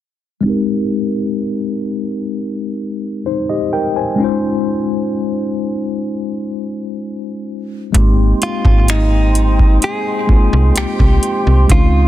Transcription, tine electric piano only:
0.41 G#3 C4
0.45 D#4 G4
0.49 A#4
3.26 D#4 C5
3.49 G4 D#5
3.73 A#4 G5
3.96 C5 G#5
4.15 G#3 C#4
4.20 D#4 F4
4.24 C5
7.92 G#3 A#3 C4 D#4
7.97 G4
10.27 G#3 A#3 C4 D#4
10.31 F4
11.68 G#3 C4 C#4 D#4
11.72 E4
11.79 F4

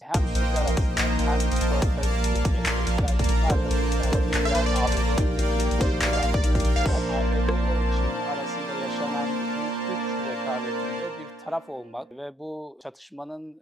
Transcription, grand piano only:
3.48 A#3 D4 A4
3.52 C5
4.11 A#3 D4 A4 C5
5.16 A#3 D#4 G4 D5
5.79 A#3 D#4 G4
5.83 D5
6.43 A#3 D#4 G4 D5
6.83 A#3 D4 A5
6.88 C5

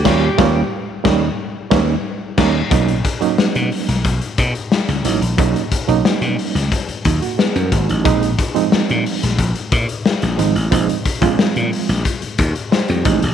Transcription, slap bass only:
0.05 D#2
0.39 D#2
1.05 D#2
1.72 D#2
2.38 D#2
2.72 B1
3.22 muted slap bass stroke
3.39 muted slap bass stroke
3.56 B2
3.88 B1
4.05 B1
4.39 B2
4.88 C#2
5.05 A1
5.21 A#1
5.39 B1
5.88 B1
6.21 B2
6.55 C#2
6.88 muted slap bass stroke
7.05 D#2
7.56 F#2
7.72 G#1
7.90 A1
8.06 A#1
8.56 muted slap bass stroke
8.73 muted slap bass stroke
8.90 A#2
9.23 A#1
9.39 A#1
9.72 A#2
10.23 A#1
10.39 G#1
10.55 A1
10.72 A#1
11.22 A#1
11.40 muted slap bass stroke
11.56 A#2
11.89 A#1
12.23 muted slap bass stroke
12.39 D#2
12.89 F2
13.06 A1
13.23 A#1

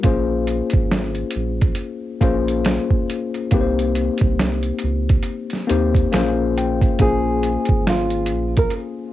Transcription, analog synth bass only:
0.05 A#1
0.74 G#1
1.36 A#1
2.22 A#1
3.52 C2
4.22 C2
4.84 C#2
5.70 D#2
6.14 A#1
7.00 A#1
7.70 G#1
8.31 A#1

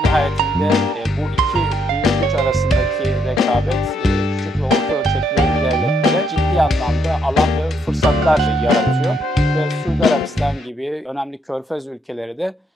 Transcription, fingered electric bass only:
0.05 G1
0.55 G2
1.05 G1
1.38 muted fingered electric bass stroke
1.55 G1
2.04 G1
2.54 F#1
3.04 G1
3.54 G1
3.89 muted fingered electric bass stroke
4.05 G2
4.55 G1
4.88 muted fingered electric bass stroke
5.05 G1
5.38 D#2
5.87 D#3
6.37 D#2
6.87 D#2
7.37 D#2
7.87 D2
8.03 D2
8.37 D2
8.86 C3
9.20 muted fingered electric bass stroke
9.37 D3
9.87 D2
10.20 muted fingered electric bass stroke
10.37 G#1

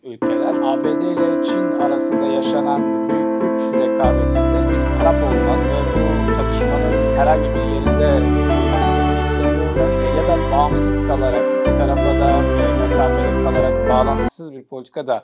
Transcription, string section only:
4.03 C3 G3 D4 E4
5.94 C3 A3
7.84 D3 D4 F#4 A4
9.77 G3 C4 E4
10.72 G3 D4
11.68 C3 G3 E4 G4
13.58 A3 F4

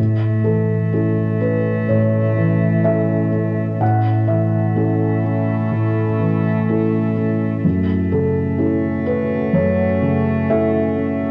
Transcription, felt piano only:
Already playing: A2
0.44 E3 A4
0.92 C#4 E4 A4
1.40 C#4 B4
1.88 A2 C#5
2.37 E3
2.84 C#4 E4 A4 E5
3.32 C#4
3.80 A2 F#5
4.28 E3 E5
4.76 C#4 E4 A4
5.24 C#4
5.71 A2
6.20 E3
6.69 C#4 E4 A4
7.17 C#4
7.65 F#2
8.12 C#3 A4
8.58 C#4 E4 A4
9.06 C#4 B4
9.53 F#2 C#5
10.02 C#3
10.49 C#4 E4 A4 E5
10.97 C#4

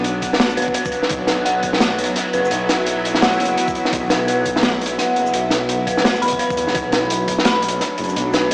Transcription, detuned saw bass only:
Already playing: B1
0.57 F#1
1.11 B1
2.34 F#1
2.51 B1
3.40 F#1
3.93 B1
5.16 F#1
5.34 B1
6.22 F#1
6.58 E2
6.68 F#1
6.75 B1
7.99 F#1
8.16 B1

